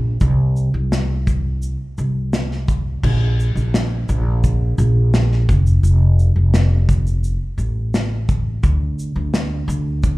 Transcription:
Already playing: upright bass A#1
0.21 upright bass C2, kick, shaker
0.56 shaker
0.74 upright bass C2
0.92 snare, shaker
1.27 kick, shaker
1.62 shaker
1.98 upright bass C2, shaker
2.33 snare, shaker
2.51 snare
2.68 kick, shaker
3.03 upright bass A#1, kick, crash
3.40 shaker
3.55 upright bass A#1, shaker
3.74 snare, shaker
4.09 upright bass A#1, shaker
4.44 kick, shaker
4.78 upright bass A#1, shaker
5.14 snare, shaker
5.32 snare
5.49 upright bass F1, kick, shaker
5.67 shaker
5.83 upright bass F1, shaker
6.19 shaker
6.36 upright bass F1
6.54 snare, shaker
6.89 kick, shaker
7.07 shaker
7.24 shaker
7.58 upright bass A1, shaker
7.94 snare, shaker
8.29 kick, shaker
8.63 upright bass D2, kick, shaker
8.99 shaker
9.16 upright bass D2
9.34 snare, shaker
9.68 upright bass D2, shaker
10.03 kick, shaker

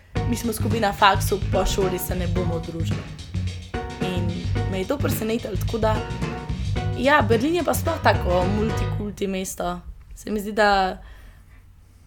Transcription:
0.15 fingered electric bass G#1, hollow-body jazz guitar B3 F#4 A#4, kick, closed hi-hat, muted conga
0.33 closed hi-hat
0.44 muted fingered electric bass stroke, closed hi-hat, muted conga
0.60 fingered electric bass G#2, kick, snare, closed hi-hat
0.71 snare, clap, high conga
0.99 muted fingered electric bass stroke, closed hi-hat
1.15 fingered electric bass G#1, kick, snare, closed hi-hat
1.27 closed hi-hat
1.42 fingered electric bass G#1, kick, snare, closed hi-hat
1.53 hollow-body jazz guitar B3 F#4 A#4, closed hi-hat, muted conga, low conga
1.69 fingered electric bass B1, snare, closed hi-hat
1.81 hollow-body jazz guitar B3 F#4 A#4, snare, clap, high conga
1.98 closed hi-hat
2.09 fingered electric bass B1, kick, snare, open hi-hat, high conga
2.25 fingered electric bass G1, closed hi-hat
2.36 fingered electric bass G#1, hollow-body jazz guitar B3 F#4 B4, kick, closed hi-hat, muted conga
2.52 closed hi-hat
2.63 muted fingered electric bass stroke, closed hi-hat, muted conga
2.80 fingered electric bass G#2, kick, closed hi-hat
2.91 snare, clap, high conga
3.07 closed hi-hat
3.19 muted fingered electric bass stroke, closed hi-hat
3.34 fingered electric bass F#2, kick, snare, closed hi-hat
3.47 closed hi-hat
3.62 closed hi-hat
3.74 hollow-body jazz guitar B3 F#4 A#4, kick, closed hi-hat
3.89 snare, closed hi-hat
4.01 hollow-body jazz guitar B3 F#4 A#4, snare, clap, high conga
4.17 fingered electric bass G#2, kick, snare, closed hi-hat
4.29 open hi-hat, high conga
4.44 fingered electric bass G1, kick, snare, closed hi-hat
4.55 fingered electric bass G#1, hollow-body jazz guitar B3 F#4 A#4, kick, closed hi-hat, muted conga
4.72 closed hi-hat
4.83 muted fingered electric bass stroke, closed hi-hat, muted conga
4.99 fingered electric bass G#2, kick, snare, closed hi-hat
5.11 snare, clap, high conga
5.28 closed hi-hat
5.39 muted fingered electric bass stroke, closed hi-hat
5.55 fingered electric bass G#1, kick, snare, closed hi-hat
5.68 closed hi-hat
5.82 fingered electric bass G#1, kick, closed hi-hat
5.95 hollow-body jazz guitar B3 F#4 A#4, closed hi-hat, muted conga, low conga
6.09 fingered electric bass B1, snare, closed hi-hat
6.21 hollow-body jazz guitar B3 F#4 A#4, snare, clap, high conga
6.38 closed hi-hat
6.49 fingered electric bass B1, kick, snare, open hi-hat, high conga
6.65 fingered electric bass G1, closed hi-hat
6.76 fingered electric bass G#1, hollow-body jazz guitar B3 F#4 B4, kick, closed hi-hat, muted conga
6.93 closed hi-hat
7.04 muted fingered electric bass stroke, closed hi-hat, muted conga
7.20 fingered electric bass G#2, kick, closed hi-hat
7.32 snare, clap, high conga
7.48 closed hi-hat
7.59 muted fingered electric bass stroke, clap, closed hi-hat
7.74 fingered electric bass F#2, kick, snare, closed hi-hat
7.86 horn section F#3 D#4 B4, closed hi-hat
8.03 fingered electric bass G#2
8.14 fingered electric bass C#2, hollow-body jazz guitar B3 F#4 A#4, kick, closed hi-hat, muted conga
8.29 fingered electric bass B1, horn section F#3 D#4 B4, snare, closed hi-hat
8.40 fingered electric bass G#1, hollow-body jazz guitar B3 F#4 A#4, snare, clap, high conga
8.57 fingered electric bass D#2, kick, snare, closed hi-hat
8.69 fingered electric bass G#1, horn section F#3 D#4 B4, hollow-body jazz guitar B3 F#4 A#4, kick, clap, crash, muted conga

